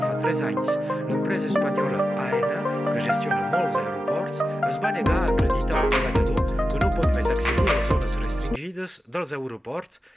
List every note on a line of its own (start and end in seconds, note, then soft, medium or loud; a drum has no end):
0.00 1.52 C3 medium
0.00 1.52 D#3 medium
0.00 1.05 G#3 medium
0.00 1.52 G#3 medium
0.00 1.07 C4 medium
0.00 1.09 D#4 medium
0.00 1.52 D#4 medium
0.00 1.11 G#4 medium
0.00 0.23 D#5 medium
0.24 0.55 A#4 medium
0.57 0.67 C5 medium
0.68 0.88 D5 medium
0.90 1.52 C5 medium
1.09 1.54 G#3 medium
1.09 1.55 C4 medium
1.09 1.56 D#4 soft
1.15 1.57 A#4 medium
1.50 4.99 G3 medium
1.50 5.01 A#3 medium
1.56 5.02 D3 medium
1.56 5.02 G3 medium
1.56 5.02 A#3 medium
1.56 5.03 D4 medium
1.56 5.02 G4 medium
1.56 1.76 D5 loud
1.61 5.05 G4 medium
1.78 1.98 C5 medium
1.99 2.30 D5 medium
2.32 2.43 A#4 medium
2.43 2.63 D5 medium
2.65 2.86 C5 medium
2.87 3.07 D5 medium
3.09 3.30 F5 medium
3.31 3.51 G5 loud
3.53 3.73 F5 medium
3.75 4.06 C5 medium
4.08 4.39 D5 medium
4.40 4.61 D#5 medium
4.63 4.83 F5 medium
4.84 5.04 G5 medium
5.01 8.50 G#3 medium
5.01 8.51 C4 medium
5.06 5.38 F1 loud
5.06 5.15 G#2 medium
5.06 5.15 C3 medium
5.06 5.15 D#3 loud
5.06 8.55 D#3 medium
5.06 8.53 G#3 medium
5.06 6.80 C4 medium
5.06 8.53 D#4 medium
5.06 8.53 F4 medium
5.06 5.27 C5 loud
5.06 kick loud
5.06 closed hi-hat medium
5.11 8.55 F4 medium
5.17 closed hi-hat medium
5.28 5.48 A#4 medium
5.28 closed hi-hat medium
5.39 6.12 F1 loud
5.39 kick loud
5.39 closed hi-hat medium
5.50 5.81 C5 medium
5.50 closed hi-hat medium
5.61 closed hi-hat medium
5.72 5.86 G#2 loud
5.72 5.86 C3 loud
5.72 5.86 D#3 loud
5.72 closed hi-hat medium
5.83 5.93 G#4 medium
5.93 6.14 C5 medium
5.93 clap loud
5.93 closed hi-hat medium
6.05 closed hi-hat soft
6.15 6.36 F1 loud
6.15 6.36 A#4 medium
6.15 kick loud
6.15 closed hi-hat medium
6.27 closed hi-hat medium
6.37 6.79 F1 loud
6.37 6.58 C5 medium
6.37 kick loud
6.37 closed hi-hat medium
6.48 closed hi-hat medium
6.59 6.79 D#5 medium
6.70 closed hi-hat medium
6.81 7.02 F1 loud
6.81 8.55 D5 medium
6.81 7.02 F5 loud
6.81 kick loud
6.81 closed hi-hat medium
6.92 closed hi-hat medium
7.03 7.26 C2 loud
7.03 7.24 D#5 medium
7.03 kick medium
7.03 closed hi-hat medium
7.14 closed hi-hat medium
7.25 7.43 G#1 loud
7.25 7.56 A#4 medium
7.25 closed hi-hat medium
7.36 closed hi-hat medium
7.41 7.57 C2 loud
7.47 clap medium
7.47 open hi-hat medium
7.58 7.89 G#1 loud
7.58 7.68 C5 medium
7.58 kick loud
7.69 7.89 D5 medium
7.69 clap loud
7.69 closed hi-hat medium
7.80 closed hi-hat soft
7.90 8.54 F1 loud
7.90 8.52 C5 medium
7.90 kick medium
7.90 closed hi-hat medium
8.02 closed hi-hat medium
8.13 closed hi-hat medium
8.24 closed hi-hat medium
8.45 closed hi-hat medium
8.51 8.55 A#3 medium